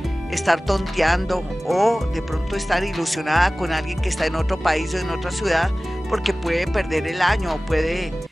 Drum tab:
HH |x--------x--x-----x--x--------x--------------x--|x--------x--------x-----x-----x-x-x-------x-----|x--------x--x-----x--x--------x--------------x--|x--------x--------x-----x-----x--x--------x-----|
CP |------------------------x-----------------------|------------------------------------x-----------|------------------------x-----------------------|------------------------------------x-----x-----|
SD |------------------------------------------------|------------------------------------------r-----|------------------------------------------------|------------------------------------------------|
BD |o-----------------o-----------o-----------------|---------o--------o-----------------------------|o-----------------o-----------o-----------------|------------------o-----------------------------|

HH |x--------x--x-----x--x--------x--------------x--|
CP |------------------------x-----------------------|
SD |------------------------------------------------|
BD |o-----------------o-----------o-----------------|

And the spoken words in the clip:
estar tonteando o de pronto estar ilusionada con alguien que está en otro país o en otra ciudad porque puede perder el año o puede